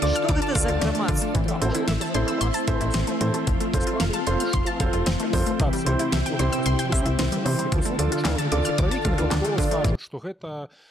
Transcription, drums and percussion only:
0.02 closed hi-hat medium
0.16 closed hi-hat medium
0.29 kick medium
0.29 closed hi-hat medium
0.42 closed hi-hat medium
0.55 kick loud
0.55 closed hi-hat medium
0.68 closed hi-hat medium
0.81 snare loud
0.81 closed hi-hat medium
0.95 closed hi-hat medium
1.08 kick medium
1.08 closed hi-hat medium
1.22 closed hi-hat medium
1.35 kick loud
1.35 closed hi-hat medium
1.48 closed hi-hat medium
1.62 closed hi-hat medium
1.75 closed hi-hat medium
1.88 snare loud
1.88 closed hi-hat medium
2.01 closed hi-hat medium
2.14 closed hi-hat medium
2.28 closed hi-hat medium
2.41 closed hi-hat medium
2.54 closed hi-hat medium
2.68 kick loud
2.68 closed hi-hat medium
2.81 closed hi-hat medium
2.94 snare loud
2.94 closed hi-hat medium
3.07 closed hi-hat medium
3.21 closed hi-hat medium
3.34 closed hi-hat medium
3.47 kick loud
3.47 closed hi-hat medium
3.60 closed hi-hat medium
3.74 kick loud
3.74 closed hi-hat medium
3.87 closed hi-hat medium
4.00 snare loud
4.00 closed hi-hat medium
4.13 closed hi-hat medium
4.27 closed hi-hat medium
4.40 closed hi-hat medium
4.53 kick loud
4.53 closed hi-hat medium
4.66 closed hi-hat medium
4.80 kick loud
4.80 closed hi-hat medium
4.93 closed hi-hat medium
5.06 snare loud
5.06 closed hi-hat medium
5.20 closed hi-hat medium
5.33 kick medium
5.33 open hi-hat medium
5.46 closed hi-hat medium
5.60 kick loud
5.60 closed hi-hat medium
5.73 closed hi-hat medium
5.86 closed hi-hat medium
5.99 closed hi-hat medium
6.12 snare loud
6.12 closed hi-hat medium
6.26 closed hi-hat medium
6.39 closed hi-hat medium
6.53 closed hi-hat medium
6.66 closed hi-hat medium
6.79 closed hi-hat medium
6.92 kick loud
6.92 closed hi-hat medium
7.06 closed hi-hat medium
7.19 snare loud
7.19 closed hi-hat medium
7.32 closed hi-hat medium
7.46 open hi-hat medium
7.59 closed hi-hat medium
7.72 kick loud
7.72 closed hi-hat medium
7.85 closed hi-hat medium
7.99 closed hi-hat medium
8.12 closed hi-hat medium
8.25 snare loud
8.25 clap loud
8.25 closed hi-hat medium
8.38 closed hi-hat medium
8.52 closed hi-hat medium
8.65 closed hi-hat medium
8.78 kick loud
8.78 closed hi-hat medium
8.91 closed hi-hat medium
9.05 kick loud
9.05 closed hi-hat medium
9.18 closed hi-hat medium
9.31 snare loud
9.31 clap loud
9.31 closed hi-hat medium
9.45 closed hi-hat medium
9.58 kick medium
9.58 open hi-hat medium
9.71 closed hi-hat medium
9.84 kick loud
9.84 closed hi-hat medium

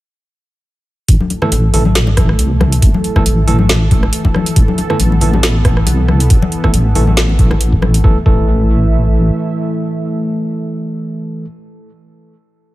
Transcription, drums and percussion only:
1.08 kick loud
1.08 closed hi-hat medium
1.20 high conga medium
1.30 closed hi-hat medium
1.30 muted conga medium
1.42 cross-stick medium
1.42 low conga medium
1.52 closed hi-hat medium
1.52 muted conga medium
1.52 high conga medium
1.74 open hi-hat loud
1.74 low conga medium
1.85 muted conga medium
1.85 high conga medium
1.95 snare loud
1.95 closed hi-hat medium
2.07 muted conga medium
2.17 kick loud
2.17 cross-stick medium
2.17 closed hi-hat medium
2.17 high conga medium
2.29 cross-stick medium
2.39 closed hi-hat medium
2.39 muted conga soft
2.61 cross-stick medium
2.61 muted conga medium
2.61 high conga medium
2.72 closed hi-hat medium
2.82 kick loud
2.82 closed hi-hat medium
2.94 muted conga soft
2.94 high conga loud
3.04 closed hi-hat medium
3.16 kick medium
3.16 cross-stick medium
3.16 muted conga medium
3.16 low conga medium
3.26 closed hi-hat medium
3.26 high conga medium
3.48 open hi-hat loud
3.48 muted conga medium
3.48 low conga medium
3.59 high conga loud
3.69 snare loud
3.69 closed hi-hat medium
3.69 muted conga medium
3.91 kick loud
3.91 closed hi-hat medium
3.91 high conga medium
4.03 cross-stick medium
4.03 muted conga medium
4.13 closed hi-hat medium
4.25 kick medium
4.25 muted conga medium
4.34 cross-stick medium
4.34 high conga loud
4.46 closed hi-hat medium
4.56 kick loud
4.56 closed hi-hat medium
4.56 muted conga medium
4.68 high conga medium
4.78 closed hi-hat medium
4.78 muted conga medium
4.90 cross-stick medium
4.90 low conga medium
5.00 closed hi-hat medium
5.00 high conga medium
5.12 muted conga medium
5.21 open hi-hat medium
5.21 low conga medium
5.33 muted conga medium
5.33 high conga loud
5.43 snare loud
5.43 closed hi-hat medium
5.65 kick loud
5.65 cross-stick medium
5.65 closed hi-hat medium
5.65 muted conga medium
5.65 high conga medium
5.77 cross-stick medium
5.87 closed hi-hat medium
5.87 muted conga medium
6.08 cross-stick medium
6.08 high conga medium
6.20 closed hi-hat medium
6.20 muted conga soft
6.30 kick loud
6.30 closed hi-hat medium
6.42 muted conga medium
6.42 high conga loud
6.52 closed hi-hat medium
6.64 kick medium
6.64 cross-stick medium
6.64 low conga medium
6.74 closed hi-hat medium
6.74 muted conga medium
6.74 high conga medium
6.95 open hi-hat medium
6.95 muted conga medium
6.95 low conga medium
7.07 high conga medium
7.17 snare loud
7.17 closed hi-hat medium
7.29 muted conga medium
7.39 kick loud
7.39 closed hi-hat medium
7.39 high conga medium
7.51 cross-stick medium
7.51 muted conga medium
7.61 closed hi-hat medium
7.73 kick medium
7.82 cross-stick medium
7.82 muted conga soft
7.82 high conga medium
7.94 closed hi-hat medium
8.04 kick loud
8.26 kick loud

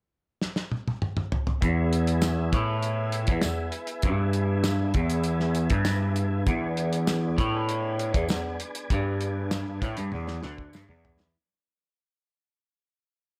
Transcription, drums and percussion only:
0.42 snare medium
0.56 snare medium
0.72 high tom medium
0.88 high tom medium
1.02 mid tom medium
1.17 mid tom medium
1.32 floor tom loud
1.47 floor tom loud
1.62 kick medium
1.62 closed hi-hat medium
1.93 closed hi-hat medium
2.07 closed hi-hat medium
2.22 snare loud
2.22 closed hi-hat medium
2.22 tambourine loud
2.53 kick loud
2.53 closed hi-hat medium
2.83 closed hi-hat medium
3.12 closed hi-hat medium
3.27 kick loud
3.27 closed hi-hat medium
3.42 snare loud
3.42 closed hi-hat medium
3.42 tambourine loud
3.72 closed hi-hat medium
3.87 closed hi-hat medium
4.02 kick loud
4.02 closed hi-hat medium
4.33 closed hi-hat medium
4.64 snare loud
4.64 closed hi-hat medium
4.64 tambourine medium
4.94 kick loud
4.94 closed hi-hat medium
5.10 closed hi-hat medium
5.24 closed hi-hat medium
5.40 snare soft
5.55 closed hi-hat medium
5.70 kick loud
5.70 closed hi-hat medium
5.85 snare loud
5.85 closed hi-hat medium
5.85 tambourine medium
6.16 closed hi-hat medium
6.47 kick loud
6.47 closed hi-hat medium
6.77 closed hi-hat medium
6.93 closed hi-hat medium
7.07 snare loud
7.07 closed hi-hat medium
7.07 tambourine medium
7.38 kick loud
7.38 closed hi-hat medium
7.69 closed hi-hat medium
7.99 closed hi-hat medium
8.14 kick loud
8.14 closed hi-hat medium
8.29 snare loud
8.29 closed hi-hat medium
8.29 tambourine medium
8.60 closed hi-hat medium
8.75 closed hi-hat medium
8.90 kick loud
8.90 closed hi-hat medium
9.21 closed hi-hat medium
9.51 snare loud
9.51 closed hi-hat medium
9.51 tambourine loud
9.82 kick loud
9.82 closed hi-hat medium
9.97 closed hi-hat medium
10.12 high tom medium
10.27 snare medium
10.43 snare medium
10.58 kick medium
10.73 snare medium
10.73 tambourine loud
10.89 mid tom medium
11.05 floor tom loud
11.20 snare medium

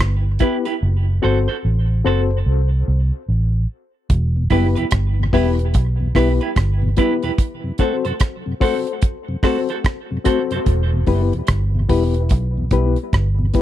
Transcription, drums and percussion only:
0.01 cross-stick loud
0.39 kick medium
0.39 closed hi-hat medium
0.65 closed hi-hat soft
4.10 kick loud
4.10 closed hi-hat medium
4.50 kick medium
4.50 open hi-hat soft
4.76 closed hi-hat medium
4.91 kick loud
4.91 cross-stick loud
4.91 closed hi-hat loud
5.33 kick medium
5.33 open hi-hat medium
5.59 closed hi-hat medium
5.74 kick loud
5.74 closed hi-hat loud
6.15 kick medium
6.15 cross-stick medium
6.15 open hi-hat medium
6.41 closed hi-hat soft
6.56 kick loud
6.56 cross-stick loud
6.56 closed hi-hat medium
6.97 kick loud
6.97 closed hi-hat medium
7.22 closed hi-hat soft
7.38 kick loud
7.38 closed hi-hat medium
7.78 kick medium
7.78 closed hi-hat medium
8.05 closed hi-hat soft
8.20 kick loud
8.20 cross-stick loud
8.20 closed hi-hat loud
8.61 kick loud
8.61 open hi-hat medium
8.87 closed hi-hat soft
9.02 kick loud
9.02 closed hi-hat loud
9.43 kick medium
9.43 cross-stick medium
9.43 open hi-hat medium
9.69 closed hi-hat soft
9.84 kick loud
9.84 cross-stick loud
9.84 closed hi-hat medium
10.25 kick loud
10.25 closed hi-hat medium
10.51 closed hi-hat soft
10.66 kick loud
10.66 closed hi-hat medium
11.06 kick medium
11.06 open hi-hat soft
11.33 closed hi-hat medium
11.47 kick loud
11.47 cross-stick loud
11.47 closed hi-hat medium
11.89 kick medium
11.89 open hi-hat medium
12.14 closed hi-hat medium
12.29 kick loud
12.29 closed hi-hat loud
12.71 kick loud
12.71 closed hi-hat medium
12.96 closed hi-hat soft
13.13 kick loud
13.13 cross-stick medium
13.13 closed hi-hat medium
13.54 kick medium
13.54 closed hi-hat medium

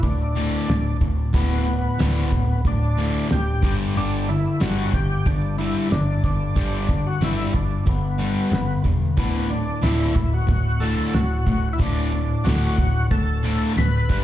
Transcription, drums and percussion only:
0.03 kick loud
0.03 open hi-hat medium
0.36 open hi-hat soft
0.69 snare loud
0.69 open hi-hat medium
1.01 kick medium
1.01 open hi-hat soft
1.34 kick loud
1.34 open hi-hat medium
1.67 open hi-hat medium
1.99 snare loud
1.99 open hi-hat medium
2.32 kick medium
2.32 open hi-hat soft
2.65 kick loud
2.65 open hi-hat medium
2.98 open hi-hat soft
3.30 snare loud
3.30 open hi-hat medium
3.62 kick loud
3.62 open hi-hat soft
3.95 open hi-hat medium
4.28 open hi-hat soft
4.60 snare loud
4.60 open hi-hat medium
4.93 kick medium
4.93 open hi-hat soft
5.26 kick loud
5.26 open hi-hat medium
5.59 open hi-hat soft
5.91 snare loud
5.91 open hi-hat medium
6.24 kick medium
6.24 open hi-hat soft
6.56 kick loud
6.56 open hi-hat medium
6.89 kick medium
6.89 open hi-hat soft
7.21 snare medium
7.21 open hi-hat medium
7.54 kick medium
7.54 open hi-hat soft
7.87 kick loud
7.87 open hi-hat medium
8.20 open hi-hat medium
8.52 snare loud
8.52 open hi-hat medium
8.85 kick medium
8.85 open hi-hat soft
9.17 kick medium
9.17 open hi-hat medium
9.50 open hi-hat soft
9.82 snare medium
9.82 open hi-hat medium
10.16 kick medium
10.16 open hi-hat soft
10.49 kick loud
10.49 open hi-hat medium
10.81 open hi-hat soft
11.14 snare loud
11.14 open hi-hat medium
11.46 kick medium
11.46 open hi-hat soft
11.79 kick loud
11.79 open hi-hat medium
12.13 open hi-hat soft
12.46 snare loud
12.46 open hi-hat medium
12.78 kick medium
12.78 open hi-hat soft
13.11 kick loud
13.11 open hi-hat medium
13.44 open hi-hat medium
13.77 snare medium
13.77 open hi-hat medium
14.10 kick medium
14.10 open hi-hat soft

